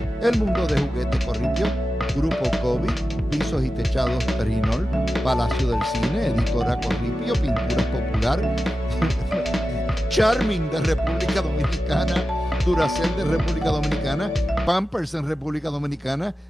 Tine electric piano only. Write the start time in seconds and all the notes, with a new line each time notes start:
Already playing: D3 F#3 A3 E4
1.41 D3 F#3 A3 C#4
2.71 D3 F#3
2.76 A3 E4
4.92 D3 F#3 A3
4.96 C#4
6.22 D3 F#3
6.27 A3 E4
8.41 D3 F#3 A3
8.46 C#4
11.92 D3 F#3 A3
11.96 C#4
13.21 D3 F#3
13.26 A3 E4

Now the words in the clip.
el mundo de juguete Corripio, Grupo Kobe, Pisos y Techados Trinol, Palacio del Cine, Editora Corripio, Pinturas Popular, Charming de República Dominicana, Duracell de República Dominicana, Pampers en República Dominicana,